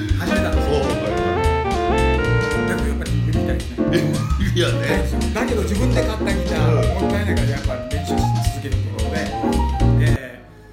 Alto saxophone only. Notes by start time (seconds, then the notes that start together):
0.31 D#4
0.57 C4
0.84 D4
0.94 D#4
1.11 F4
1.37 A4
1.65 G4
1.75 F4
1.92 A4
2.19 A#4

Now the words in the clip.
始めたんですよ。おおはいはいはだけどやっぱり指痛いですね。いいやね。痛いんですよ。だけど自分で買ったギター、うん。もったいないからやっぱ練習し続けるということで、うんうんえー